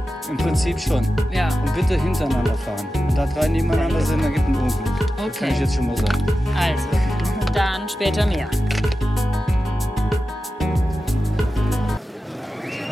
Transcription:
Already playing: kora F#3 G#3 B3, synth texture G#4 G#5
0.07 kora D#4, cabasa
0.23 cabasa
0.39 fretless electric bass D#2, kora F#3, cabasa
0.54 kick, cabasa
0.72 cabasa
0.86 fretless electric bass G#1, cabasa
1.03 cabasa
1.18 kick, cross-stick, cabasa
1.35 fretless electric bass G#1, kora G#3, cabasa
1.50 kora B3, cabasa
1.66 kora D#4, cabasa
1.81 fretless electric bass F#1, kora F#3, kick, cabasa
1.98 kora G#3, cabasa
2.14 cabasa
2.30 fretless electric bass F#1, kora A#3, cabasa
2.45 kick, cross-stick, cabasa
2.62 kora C#4, cabasa
2.78 cabasa
2.94 fretless electric bass C#2, kora F#3, cabasa
3.09 kick, cabasa
3.27 cabasa
3.41 fretless electric bass F#1, cabasa
3.59 cabasa
3.73 kick, cross-stick, cabasa
3.90 fretless electric bass F#1, kora G#3, cabasa
4.05 kora A#3, cabasa
4.21 kora C#4, cabasa
4.37 fretless electric bass F#1, kora F#3, kick, cabasa
4.54 kora G#3, cabasa
4.69 cabasa
4.85 fretless electric bass F#1, kora A#3, cabasa
5.01 kick, cross-stick, cabasa
5.18 kora C#4, cabasa
5.33 cabasa
5.50 fretless electric bass C#2, kora F#3, cabasa
5.65 kick, cabasa
5.82 cabasa
5.97 fretless electric bass F#1, cabasa
6.14 cabasa
6.28 kick, cross-stick, cabasa
6.45 fretless electric bass C#2, kora G#3, cabasa
6.60 kora A#3, cabasa
6.77 kora C#4, cabasa
6.92 fretless electric bass G#1, kora F#3, kick, cabasa
7.09 kora G#3, cabasa
7.25 cabasa
7.41 fretless electric bass G#1, kora B3, cabasa
7.56 kick, cross-stick, cabasa
7.74 kora D#4, cabasa
7.89 cabasa
8.05 fretless electric bass D#2, kora F#3, cabasa
8.20 kick, cabasa
8.37 cabasa
8.52 fretless electric bass G#1, cabasa
8.70 cabasa
8.84 kick, cross-stick, cabasa
9.00 fretless electric bass G#1, kora G#3, cabasa
9.17 kora B3, cabasa
9.33 kora D#4, cabasa
9.48 fretless electric bass G#1, kora F#3, kick, cabasa
9.65 kora G#3, cabasa
9.81 cabasa
9.96 fretless electric bass G#1, kora B3, cabasa
10.12 kick, cross-stick, cabasa
10.28 kora D#4, cabasa
10.44 cabasa
10.60 fretless electric bass D#2, kora F#3, cabasa
10.75 kick, cabasa
10.93 cabasa
11.07 fretless electric bass G#1, cabasa
11.25 cabasa
11.39 kick, cross-stick, cabasa
11.56 fretless electric bass G#1, kora G#3, cabasa
11.72 kora B3, cabasa
11.89 kora D#4, cabasa

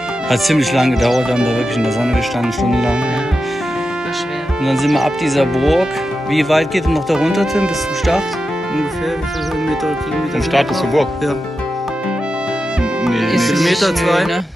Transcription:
Already playing: kora F3 F4 A4 D5 E5
0.00 trumpet F5
0.08 kora G4, calabash click
0.19 trumpet E5
0.23 kora C4 F4
0.38 trumpet D5
0.52 kora C5
0.58 trumpet C5
0.66 kora F3 G4
0.78 trumpet F5
0.90 trumpet F5
0.96 kora C3, trumpet E5, calabash thump
1.11 kora D4, calabash click
1.25 kora D4, calabash click
1.34 trumpet D5
1.40 kora C3 D4, calabash click
1.55 kora E4
1.70 kora A4
1.75 trumpet E5
1.84 kora C3, calabash click
1.99 kora B4
2.13 kora C4 E4, trumpet C5, calabash thump, calabash click
2.29 calabash click
2.33 trumpet B4
2.42 trumpet F4, calabash click
2.57 kora G3 C4, calabash thump
2.72 trumpet A4, calabash thump
2.87 kora G4, calabash thump
3.02 kora C3 D4, calabash click
3.17 calabash click
3.31 kora F3, trumpet G4, calabash thump
3.46 calabash click
3.60 kora F4, trumpet F4
3.75 kora F3
3.90 kora F4, calabash click
4.05 kora B4
4.19 kora F3
4.34 kora D5
4.49 kora F4, trumpet A4, calabash thump
4.64 calabash click
4.78 kora A4, calabash click
4.93 kora C4 G4
5.23 kora F4
5.37 kora F3 A4, trumpet G4
5.67 kora C3, calabash thump
5.82 kora D4, calabash click
5.96 kora C4, calabash click
6.11 kora C3
6.26 kora C4, calabash click
6.40 kora F4
6.55 kora C3
6.70 kora A4
6.85 kora C4, calabash thump
7.00 calabash click
7.15 kora E4, trumpet B4, calabash click
7.30 kora G3 D4
7.45 trumpet C5
7.59 kora C4
7.74 kora C3 E4
8.03 kora F3, trumpet A4, calabash thump
8.18 kora G4, calabash click
8.33 kora F4, trumpet G4, calabash click
8.48 kora F3, trumpet A4
8.62 kora F4, calabash click
8.78 kora B4
8.93 kora F3, trumpet F4
9.07 trumpet G4
9.22 trumpet F4, kora F4 C5, calabash thump
9.37 calabash click
9.51 trumpet A4, kora A4, calabash click
9.67 kora C4 G4
9.81 trumpet G4
9.97 kora F4
10.11 kora F3 A4, trumpet F4
10.26 trumpet F4
10.40 kora C3, trumpet E4, calabash thump
10.55 kora D4
10.69 kora C4, calabash click
10.85 kora C3
10.99 kora C4
11.29 kora C3
11.44 kora A4
11.58 kora C4 G4, calabash thump, calabash click
11.88 kora E4, trumpet C5, calabash click
12.03 kora G3 D4
12.17 trumpet E5, calabash click
12.33 kora C4
12.47 kora C3 E4, calabash click
12.77 kora F3, trumpet C5, calabash thump
12.92 kora G4, calabash click
13.07 kora F4, trumpet B4, calabash click
13.22 kora F3, trumpet C5
13.37 kora F4, calabash click
13.52 kora B4
13.66 kora F3, trumpet A4
13.81 trumpet B4, kora D5
13.95 kora F4 C5, trumpet A4, calabash thump
14.11 calabash click
14.25 kora A4, trumpet C5, calabash click

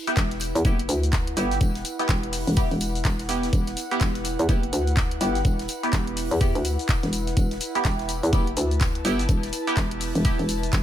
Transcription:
Already playing: analog synth pad E4 B4
0.07 synth stab B3 E4 G4, closed hi-hat, shaker
0.17 fm bass E1, kick, snare, clap, closed hi-hat, tambourine, shaker
0.30 snare, closed hi-hat
0.40 open hi-hat, tambourine, shaker
0.55 fm bass E2, closed hi-hat, shaker
0.62 fm bass F#1, synth stab B3 E4 G4, analog synth pad F#5, kick, closed hi-hat, tambourine, shaker
0.79 closed hi-hat
0.89 fm bass D2, open hi-hat, tambourine, shaker
1.03 closed hi-hat, shaker
1.12 kick, snare, clap, closed hi-hat, tambourine, shaker
1.27 closed hi-hat
1.37 fm bass G1, synth stab B3 E4 G4, open hi-hat, tambourine, shaker
1.51 snare, closed hi-hat, shaker
1.61 fm bass E1, kick, closed hi-hat, tambourine, shaker
1.75 snare, closed hi-hat
1.85 open hi-hat, tambourine, shaker
1.99 synth stab B3 E4 G4, closed hi-hat, shaker
2.09 fm bass E1, kick, snare, clap, closed hi-hat, tambourine, shaker
2.23 closed hi-hat
2.33 open hi-hat, shaker
2.47 fm bass E1, closed hi-hat, shaker
2.56 synth stab B3 E4 G4, kick, closed hi-hat, tambourine, shaker
2.71 fm bass E1, open hi-hat
2.80 open hi-hat, tambourine, shaker
2.95 closed hi-hat, shaker
3.05 fm bass E1, kick, snare, clap, closed hi-hat, tambourine, shaker
3.19 snare, closed hi-hat
3.29 synth stab B3 E4 G4, open hi-hat, tambourine, shaker
3.43 snare, closed hi-hat, shaker
3.53 fm bass E1, kick, closed hi-hat, tambourine, shaker
3.67 snare, closed hi-hat
3.77 open hi-hat, tambourine, shaker
3.91 synth stab B3 E4 G4, closed hi-hat, shaker
4.01 fm bass E1, kick, snare, clap, closed hi-hat, tambourine, shaker
4.15 snare, closed hi-hat
4.25 open hi-hat, tambourine, shaker
4.39 fm bass E2, closed hi-hat, shaker
4.49 fm bass F#1, synth stab B3 E4 G4, kick, closed hi-hat, tambourine, shaker
4.63 closed hi-hat
4.73 fm bass D2, open hi-hat, tambourine, shaker
4.87 closed hi-hat, shaker
4.97 kick, snare, clap, closed hi-hat, tambourine, shaker
5.11 closed hi-hat
5.21 fm bass G1, synth stab B3 E4 G4, open hi-hat, tambourine, shaker
5.35 snare, closed hi-hat, shaker
5.45 fm bass E1, kick, closed hi-hat, tambourine, shaker
5.59 snare, closed hi-hat
5.68 open hi-hat, tambourine, shaker
5.83 synth stab B3 E4 G4, closed hi-hat, shaker
5.93 fm bass E1, kick, snare, clap, closed hi-hat, tambourine, shaker
6.07 closed hi-hat
6.17 open hi-hat, shaker
6.31 fm bass E2, closed hi-hat, shaker
6.41 synth stab B3 E4 G4, kick, closed hi-hat, tambourine, shaker
6.55 fm bass D2, open hi-hat
6.65 open hi-hat, tambourine, shaker
6.79 closed hi-hat, shaker
6.89 kick, snare, clap, closed hi-hat, tambourine, shaker
7.03 fm bass E1, snare, closed hi-hat
7.13 open hi-hat, tambourine, shaker
7.27 snare, closed hi-hat, shaker
7.37 fm bass E1, kick, closed hi-hat, tambourine, shaker
7.51 snare, closed hi-hat
7.60 open hi-hat, tambourine, shaker
7.75 synth stab B3 E4 G4, closed hi-hat, shaker
7.85 fm bass E1, kick, snare, clap, closed hi-hat, tambourine, shaker
7.99 snare, closed hi-hat
8.09 open hi-hat, tambourine, shaker
8.23 fm bass E2, closed hi-hat, shaker
8.30 fm bass F#1, synth stab B3 E4 G4, analog synth pad A5, kick, closed hi-hat, tambourine, shaker
8.47 closed hi-hat
8.57 fm bass D2, open hi-hat, tambourine, shaker
8.71 closed hi-hat, shaker
8.81 kick, snare, clap, closed hi-hat, tambourine, shaker
8.95 closed hi-hat
9.05 fm bass G1, synth stab B3 E4 G4, open hi-hat, tambourine, shaker
9.19 snare, closed hi-hat, shaker
9.29 fm bass E1, kick, closed hi-hat, tambourine, shaker
9.43 snare, closed hi-hat
9.53 open hi-hat, tambourine, shaker
9.67 synth stab B3 E4 G4, closed hi-hat, shaker
9.77 fm bass E1, kick, snare, clap, closed hi-hat, tambourine, shaker
9.91 closed hi-hat
10.01 open hi-hat, shaker
10.15 fm bass E1, closed hi-hat, shaker
10.25 synth stab B3 E4 G4, kick, closed hi-hat, tambourine, shaker
10.39 fm bass E1, open hi-hat
10.49 open hi-hat, tambourine, shaker
10.63 closed hi-hat, shaker
10.73 fm bass E1, kick, snare, clap, closed hi-hat, tambourine, shaker

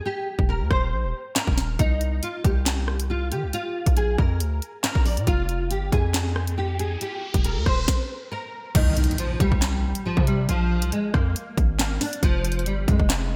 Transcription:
0.05 nylon-string guitar G4
0.39 808-style bass D#1, kick
0.49 nylon-string guitar A#4
0.60 808-style bass D#2
0.71 808-style bass D#1, nylon-string guitar C5, kick, cross-stick
0.92 808-style bass A#1
1.04 808-style bass D#1
1.36 nylon-string guitar A#4, snare, clap
1.47 808-style bass D#1, kick
1.58 snare
1.79 808-style bass C2, nylon-string guitar D#4, kick, closed hi-hat
2.01 closed hi-hat
2.23 nylon-string guitar F4, closed hi-hat
2.44 808-style bass C2, nylon-string guitar G4, kick, closed hi-hat
2.66 snare, clap, closed hi-hat
2.88 cross-stick
3.00 closed hi-hat
3.10 nylon-string guitar F4
3.31 808-style bass D#3, nylon-string guitar G4, closed hi-hat
3.43 808-style bass C2
3.53 nylon-string guitar F4, closed hi-hat
3.86 808-style bass A#1, kick, closed hi-hat
3.97 nylon-string guitar G#4, closed hi-hat
4.18 808-style bass F2, nylon-string guitar A#4, kick
4.40 808-style bass D2, closed hi-hat
4.62 closed hi-hat
4.84 nylon-string guitar A#4, snare, clap
4.95 808-style bass A#1, kick
5.05 nylon-string guitar D5, open hi-hat
5.17 808-style bass A#2, closed hi-hat
5.27 808-style bass F1, nylon-string guitar F4, kick, closed hi-hat, riser
5.49 closed hi-hat
5.71 808-style bass G1, nylon-string guitar G4, closed hi-hat
5.92 808-style bass F2, nylon-string guitar G#4, kick, closed hi-hat
6.14 snare, clap, closed hi-hat
6.36 cross-stick
6.47 closed hi-hat
6.58 nylon-string guitar G4
6.79 nylon-string guitar G#4, closed hi-hat
7.01 nylon-string guitar G4, closed hi-hat
7.34 808-style bass D#1, kick, closed hi-hat
7.44 nylon-string guitar A#4, closed hi-hat
7.56 808-style bass D#2
7.66 808-style bass D#1, nylon-string guitar C5, kick, cross-stick
7.88 kick, snare
8.31 nylon-string guitar A#4
8.75 808-style bass C2, nylon-string guitar D#3, kick, closed hi-hat, crash, impact
8.97 closed hi-hat
9.04 closed hi-hat
9.11 closed hi-hat
9.18 nylon-string guitar F3, closed hi-hat
9.40 808-style bass C2, nylon-string guitar G3, kick, closed hi-hat
9.52 808-style bass C2, kick
9.62 snare, clap, closed hi-hat
9.95 closed hi-hat
10.05 nylon-string guitar F3
10.17 808-style bass C3, kick
10.27 nylon-string guitar G3, closed hi-hat
10.49 808-style bass A#1, nylon-string guitar F3, closed hi-hat
10.82 808-style bass C2, closed hi-hat
10.92 nylon-string guitar G#3, closed hi-hat
11.14 808-style bass F2, nylon-string guitar A#3, kick, cross-stick
11.36 closed hi-hat
11.57 808-style bass G#1, kick, closed hi-hat
11.79 nylon-string guitar A#3, snare, clap
12.01 nylon-string guitar D4, snare, open hi-hat
12.13 closed hi-hat
12.23 808-style bass F1, nylon-string guitar F3, kick, closed hi-hat
12.45 closed hi-hat
12.52 closed hi-hat
12.59 closed hi-hat
12.66 808-style bass G1, nylon-string guitar G3, closed hi-hat
12.88 808-style bass F2, nylon-string guitar G#3, kick, closed hi-hat
12.99 808-style bass F1, kick
13.10 snare, clap, closed hi-hat

